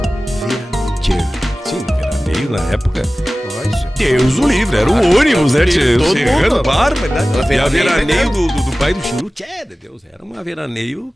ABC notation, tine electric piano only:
X:1
M:4/4
L:1/16
Q:"Swing 16ths" 1/4=130
K:Fm
V:1 name="Tine electric piano"
[A,FGe]3 [A,FGe] z2 [B,G=Af] z6 z [B,GAf] z | z3 [E,C=DB]3 [_CAB_g] z8 z | z3 [A,FGe] z2 [B,G=Af] z6 z [B,GAf] z | z3 [E,C=DB]3 [_CAB_g] z3 [CABg] z2 [CABg]2 [A,F=Ge]- |
[A,FGe]2 z [A,FGe] z2 [B,G=Af] z6 z [B,GAf] z |]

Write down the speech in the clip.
Veraneio. Aí. sim, no veraneio, na época. Isso é- Deus o livre, era Claro, o ônibus, né? Tchê? todo Serrano mundo. Bárbara, né? E a veraneio do, do, do pai do Chiru, tchê, de Deus, era uma veraneio